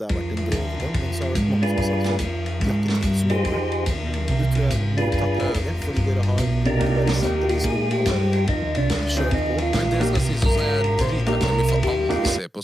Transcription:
0.09 F2, kick, ride
0.37 ride
0.52 D#2, kick, hi-hat pedal, ride
0.79 D#2, ride
0.94 F2, kick, ride
1.22 ride
1.35 G#2, kick, hi-hat pedal, ride
1.62 D4 F4 G#4 B4, ride
1.77 G2, kick, ride
2.04 snare, ride
2.19 F2, kick, hi-hat pedal, ride
2.46 ride
2.61 G#2, kick, ride
2.88 snare, ride
3.02 G2, kick, hi-hat pedal, ride
3.30 D#4 G4 G#4 C5, ride
3.45 F2, kick, ride
3.72 ride
3.86 D#2, kick, hi-hat pedal, ride
4.13 ride
4.28 C2, kick, ride
4.55 ride
4.70 G#1, kick, hi-hat pedal, ride
4.97 D4 F4 G#4 B4, ride
5.12 G1, kick, ride
5.40 G1, ride
5.54 F1, kick, hi-hat pedal, ride
5.82 F1, ride
5.96 G1, kick, ride
6.23 ride
6.38 B1, kick, hi-hat pedal, ride
6.65 C3 D4 D#4 G4 A#4, ride
6.80 C2 A#3 D#4 G4, kick, ride
7.07 G4, snare, ride
7.21 D#2 A#3 D#4 G4, hi-hat pedal
7.49 ride
7.64 A#2 G#4, kick, ride
7.91 G4, ride
8.05 G2, kick, snare, hi-hat pedal, ride
8.33 ride
8.47 F2 D#4, kick, ride
8.63 D#2
8.75 C2 D4, ride
8.90 D2, kick, snare, hi-hat pedal, ride
9.16 F3 C4 D#4 G#4, ride
9.31 D#2 D#4, kick, ride
9.58 F4, ride
9.73 A#1, kick, snare, hi-hat pedal, ride
10.00 A#3 D#4 G4, ride
10.15 C2, kick, ride
10.29 A#1
10.42 G1 A#4, kick, ride
10.56 G#1, hi-hat pedal
10.84 ride
10.99 A#1 C5, kick, ride
11.26 A#3 D#4 G4 A#4, ride
11.41 C2, kick, snare, hi-hat pedal, ride
11.68 ride
11.83 D#2 G4, kick, ride
12.09 D#2 A#3 D#4 F4 G4, ride
12.25 F2, kick, snare, hi-hat pedal, ride

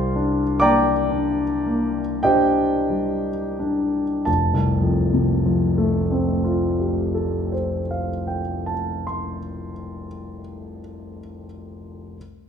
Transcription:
Already playing: C2 G3 C5 F5 A5 C6
0.16 D4
0.60 A#3 D5 G5 A#5 D6
1.11 D4
1.67 A#3
2.23 D4 G4 C5 D#5 G5
2.90 G3
3.59 D4
4.25 F1 A5
4.54 C2
4.82 F2
5.13 C3
5.46 F3
5.78 A3
6.12 C4
6.44 F4
6.80 G4
7.15 A4
7.52 C5
7.91 F5
8.27 G5
8.66 A5
9.07 C6

